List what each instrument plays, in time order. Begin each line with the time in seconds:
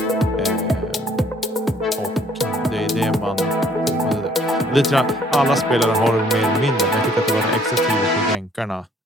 Already playing: analog polysynth A3 E4 A4, analog synth pad A3 A4 B4 C5 G5
0.09 synth arpeggio sound B4, shaker
0.21 synth arpeggio sound A4, kick, shaker
0.34 synth arpeggio sound B4
0.45 analog polysynth A3 E4 A4, synth arpeggio sound E5, closed hi-hat, shaker
0.58 synth arpeggio sound A5, shaker
0.70 synth arpeggio sound E5, kick, shaker
0.83 synth arpeggio sound A4
0.94 synth arpeggio sound A4, closed hi-hat, shaker
1.07 synth arpeggio sound A5, shaker
1.19 synth arpeggio sound C5, kick, shaker
1.31 synth arpeggio sound C5
1.43 synth arpeggio sound A4, closed hi-hat, shaker
1.56 synth arpeggio sound B4, shaker
1.67 synth arpeggio sound A4, kick, shaker
1.80 analog polysynth A3 E4 A4, synth arpeggio sound B4
1.92 synth arpeggio sound E5, closed hi-hat, shaker
2.05 synth arpeggio sound A5, shaker
2.16 synth arpeggio sound A4, analog synth pad E5 G5, kick, riser, shaker
2.29 synth arpeggio sound B4
2.41 analog polysynth E3 B3 E4, synth arpeggio sound B4, closed hi-hat, mid tom, shaker
2.53 synth arpeggio sound A5, shaker
2.65 synth arpeggio sound E5, kick, shaker
2.78 synth arpeggio sound A4
2.89 synth arpeggio sound A4, closed hi-hat, shaker
3.02 synth arpeggio sound A5, shaker
3.14 synth arpeggio sound A4, kick, mid tom, shaker
3.26 synth arpeggio sound B4
3.38 analog polysynth E3 B3 E4, synth arpeggio sound B4, closed hi-hat, shaker
3.51 synth arpeggio sound A5, shaker
3.63 synth arpeggio sound E5, kick, shaker
3.75 synth arpeggio sound A4
3.87 synth arpeggio sound A4, closed hi-hat, mid tom, shaker
4.00 synth arpeggio sound A5, shaker
4.11 synth arpeggio sound A4, kick, shaker
4.24 synth arpeggio sound B4
4.36 analog polysynth E3 B3 E4, synth arpeggio sound B4, closed hi-hat, shaker
4.48 synth arpeggio sound A5, shaker
4.60 synth arpeggio sound E5, kick, mid tom, shaker
4.73 synth arpeggio sound A4
4.85 synth arpeggio sound A4, closed hi-hat, shaker
4.97 synth arpeggio sound A5, shaker
5.09 synth arpeggio sound A4, kick, shaker
5.22 synth arpeggio sound B4
5.33 analog polysynth E3 B3 E4, synth arpeggio sound B4, closed hi-hat, mid tom, shaker
5.46 synth arpeggio sound A5, shaker
5.58 synth arpeggio sound E5, kick, shaker
5.70 synth arpeggio sound A4
5.82 synth arpeggio sound A4, closed hi-hat, shaker
5.95 synth arpeggio sound A5, shaker
6.06 synth arpeggio sound A4, kick, mid tom, shaker
6.19 synth arpeggio sound B4
6.31 analog polysynth E3 B3 E4, synth arpeggio sound B4, closed hi-hat, shaker
6.43 synth arpeggio sound A5, shaker
6.55 synth arpeggio sound A4, kick, shaker
6.68 synth arpeggio sound B4
6.80 analog polysynth E3 B3 E4, synth arpeggio sound B4, closed hi-hat, mid tom, shaker
6.92 synth arpeggio sound A5, shaker
7.04 synth arpeggio sound A4, kick, shaker
7.17 synth arpeggio sound B4
7.28 analog polysynth E3 B3 E4, synth arpeggio sound B4, closed hi-hat, shaker
7.41 synth arpeggio sound A5, shaker
7.53 synth arpeggio sound A4, kick, mid tom, shaker
7.66 synth arpeggio sound B4
7.77 analog polysynth E3 B3 E4, synth arpeggio sound B4, closed hi-hat, shaker
7.90 synth arpeggio sound A5, shaker
8.01 analog polysynth E3 B3 E4, noise sweep
8.26 analog polysynth E3 B3 E4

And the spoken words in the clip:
Eh, och det är det man hoppas. Och det tror jag alla spelare har mer eller mindre. Men jag tycker att det var extra tydligt på jänkarna